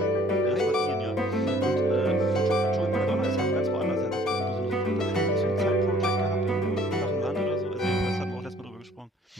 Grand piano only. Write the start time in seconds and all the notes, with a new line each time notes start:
0.01 D5
0.15 G4
0.29 D5
0.45 G4
0.59 B4
0.74 F#5
0.89 E5
1.17 C5
1.33 A4
1.47 B4
1.62 C5
1.76 D5
1.90 A4
2.05 D5
2.20 A4
2.35 C5
2.50 F#5
2.64 E5
2.93 C5
3.07 A4
3.22 B4
3.37 C5
3.52 D5
3.67 A4
3.80 D5
3.97 A4
4.11 C5
4.26 F#5
4.40 E5
4.70 B4
4.84 G4
4.99 A4
5.14 B4
5.29 D5
5.44 G4
5.58 D5
5.72 G4
5.88 B4
6.03 F#5
6.18 E5
6.47 B4
6.62 G4
6.77 A4
6.92 B4
7.06 D5
7.22 G4
7.36 D5
7.50 G4
7.65 B4
7.79 B4